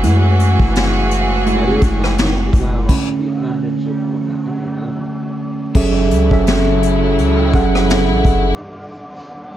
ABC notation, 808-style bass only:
X:1
M:4/4
L:1/16
Q:"Swing 16ths" 1/4=84
K:F#m
V:1 name="808-style bass" clef=bass
F,,3 F,,,6- F,,, F,,,4 F,,,2 | z16 | F,,,2 C,, F,,,4- F,,, C,,2 F,,,3 A,,, F,,,2 |]